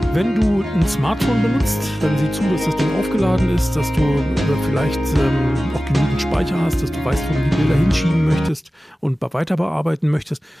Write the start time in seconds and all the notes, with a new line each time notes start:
Already playing: C#3 G#3 C#4 D#4 F4
0.02 D#2, kick, shaker
0.22 C#4 D#4 F4
0.42 kick, shaker
0.62 C#4 D#4 F4
0.81 C2 G#3 C#4 D#4 F4, kick, shaker
1.01 C#4 D#4 F4
1.20 A#1 C#3 G#3 C#4 D#4 F4, snare, shaker
1.60 G#1 G#3 C4 D#4 A#4, kick, shaker
1.80 C4 D#4 A#4
2.00 G#3 C4 D#4 A#4, shaker
2.39 G#3 C4 D#4 A#4, shaker
2.58 C4 D#4 A#4
2.78 G#3 C4 D#4 A#4, snare, shaker
3.18 A#1, shaker
3.37 C4 D#4 A#4, kick, shaker
3.58 kick, shaker
3.77 C4 D#4 A#4
3.96 C2 G#3 C4 D#4 A#4, kick, shaker
4.16 C4 D#4 A#4, snare
4.36 G#1 G#3 C4 D#4 A#4, snare, shaker
4.76 C2 G#3 C4 D#4 A#4, shaker
5.15 C#2 C#3 G#3 C#4 D#4 F4, kick, shaker
5.55 G#3 C#4 D#4 F4, shaker
5.74 C#4 D#4 F4, shaker
5.94 C#3 G#3 C#4 D#4 F4, snare, shaker
6.33 D#2, kick, shaker
6.53 C#4 D#4 F4
6.73 kick, shaker
6.92 C#4 D#4 F4
7.12 C2 G#3 C#4 D#4 F4, kick, shaker
7.32 C#4 D#4 F4, snare
7.51 A#1 C#3 G#3 C#4 D#4 F4, snare, shaker
7.91 D#2 F#3 C#4 D#4 A#4, kick, shaker
8.10 C#4 D#4 A#4, shaker
8.30 D#3 F#3 C#4 D#4 A#4, shaker